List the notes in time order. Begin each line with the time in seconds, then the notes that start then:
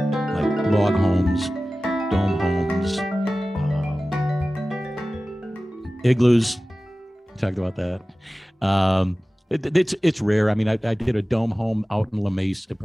Already playing: D4 F#4 D5
0.00 A3 C5
0.12 C4 B4
0.28 A4
0.41 A3 E4 F#4
0.50 E4
0.57 E4 A4
0.64 E4
0.70 E4 G4
0.79 E4
0.85 A3 E4 F#4
0.99 E4
1.14 D4
1.26 C4, calabash thump
1.42 E5, calabash click
1.56 D5
1.72 E5
1.84 C4 E4, calabash click
2.00 G5
2.11 F#4 E5, calabash thump
2.28 G4
2.40 G4
2.56 E5
2.69 G3, calabash click
2.84 A4, calabash thump
2.97 G4 D5
3.12 G3
3.25 A4 D5, calabash click
3.42 E5
3.55 D3, calabash thump
3.70 D5
3.83 F#5
3.99 E5
4.12 D3 F#4 F#5, calabash click
4.29 D5
4.40 F#5, calabash thump
4.55 A3 D5, calabash click
4.70 G4 B4
4.85 C5
4.97 A3 A4, calabash click
5.13 B4, calabash thump
5.27 G4
5.43 A3 A4
5.56 F#4, calabash click
5.72 E4
5.85 C4, calabash thump
5.99 E5, calabash click
6.15 D5
6.30 E5
6.41 C4 F#4, calabash click
6.58 G5
6.70 G4 E5, calabash thump
6.86 G4
6.99 G4
7.15 E5
7.28 G3 D4, calabash click
7.44 A4, calabash thump
7.50 F#4
7.57 E4 D5
7.72 G3
7.86 F#4 D5, calabash click
8.01 E5
8.15 D3, calabash thump
8.30 F#4, calabash click
8.44 E4
8.59 F#4
8.72 D3 E4, calabash click
8.88 A4
9.01 D4 F#4, calabash thump
9.16 A3, calabash click
9.23 D4
9.30 C4
9.45 F#5
9.58 A3, calabash click
9.74 B4, calabash thump
9.88 E5
10.02 A3
10.16 E5, calabash click
10.31 F#5, calabash click